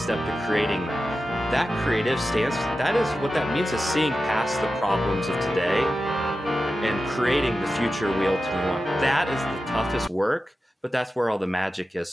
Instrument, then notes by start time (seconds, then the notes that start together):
pipe organ
0.07 D#2 D#3 A#3 G4 G5
0.28 F4
0.48 D2 D3
0.67 D#4
0.88 C2 C3 A3 D4 F5
1.09 F4
1.28 A#1 A#2 G3
1.68 A1 A2 C4 G4 D#5
1.89 A4
2.09 A#1 A#2 D5
2.29 D4
2.47 C2 C3 A#3 D#4 D#5
2.87 D2 D3 A3 F4 C5
3.09 G3
3.28 D2 D3 F#3 F#4 D5
3.48 C5
3.69 D#2 D#3
3.89 A#4
4.09 D2 D3 A3 A4
4.29 C5
4.48 C2 C3
4.88 A#1 A#2 A#3 G4 D5
5.08 D#5
5.26 C2 C3 F4
5.46 A4
5.64 D2 D3 G3 G4 A#4
6.04 D#2 D#3 C5
6.44 D2 D3 A#3 F4 D5
6.65 G#3
6.84 C2 C3 D#5
7.04 G3
7.23 A#1 A#2 F3 D5
7.43 G#3
7.63 D2 D3 C5
7.84 D5
8.03 C2 C3 A#3 G4 D#5
8.24 C4
8.44 D#2 D#3 G#4
8.64 F3
8.84 D2 D3 G3 A#4 G5
9.25 C2 C3 G#3 G#4 F5
9.45 F4
9.65 A#1 A#2 G3 D4 D5